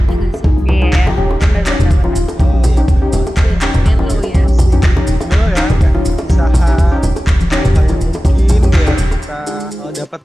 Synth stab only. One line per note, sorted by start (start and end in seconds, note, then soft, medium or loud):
0.09 0.20 D#4 medium
0.09 0.20 F4 medium
0.09 0.20 G4 medium
0.44 0.65 D#4 medium
0.44 0.65 F4 medium
0.44 0.65 G#4 loud
0.82 1.02 D#4 medium
0.82 1.02 F4 medium
0.82 1.02 G#4 medium
1.06 1.16 D#4 loud
1.06 1.16 F4 medium
1.06 1.16 G4 loud
1.17 1.64 C#4 medium
1.17 1.64 D#4 medium
1.17 1.64 G4 loud
1.66 2.01 C#4 medium
1.66 2.01 D#4 medium
1.66 2.01 G4 loud
2.04 2.16 C#4 medium
2.04 2.16 D#4 medium
2.04 2.16 F4 medium
2.40 2.60 C#4 medium
2.40 2.60 D#4 medium
2.40 2.60 G4 medium
2.77 2.97 C#4 medium
2.77 2.97 D#4 medium
2.77 2.97 G4 medium
3.02 3.13 C#4 loud
3.02 3.13 D#4 medium
3.02 3.13 G4 loud
3.62 3.96 C#4 medium
3.62 3.96 D#4 medium
3.62 3.96 G4 loud
3.99 4.11 C#4 medium
3.99 4.11 D#4 medium
3.99 4.11 F4 medium
4.35 4.55 C#4 medium
4.35 4.55 D#4 medium
4.35 4.55 G4 medium
4.72 4.92 C#4 medium
4.72 4.92 D#4 medium
4.72 4.92 G4 medium
4.96 5.08 C#4 medium
4.96 5.08 D#4 medium
4.96 5.08 G4 loud
5.56 5.91 C#4 medium
5.56 5.91 D#4 medium
5.56 5.91 G4 loud
5.94 6.06 C#4 medium
5.94 6.06 D#4 medium
5.94 6.06 F4 medium
6.30 6.50 C#4 medium
6.30 6.50 D#4 medium
6.30 6.50 G4 loud
6.67 6.87 C#4 medium
6.67 6.87 D#4 medium
6.67 6.87 G4 medium
6.91 7.03 C#4 loud
6.91 7.03 D#4 medium
6.91 7.03 G4 loud
7.52 7.86 C#4 loud
7.52 7.86 D#4 medium
7.52 7.86 G4 loud
7.89 8.01 C#4 medium
7.89 8.01 D#4 medium
7.89 8.01 F4 medium
8.25 8.45 C#4 medium
8.25 8.45 D#4 medium
8.25 8.45 G4 loud
8.62 8.82 C#4 medium
8.62 8.82 D#4 medium
8.62 8.82 G4 medium
8.87 8.98 C#4 medium
8.87 8.98 D#4 medium
8.87 8.98 G4 loud
9.47 9.81 D#4 medium
9.47 9.81 F4 medium
9.47 9.81 G#4 loud
9.84 9.96 D#4 medium
9.84 9.96 F4 medium
9.84 9.96 G4 medium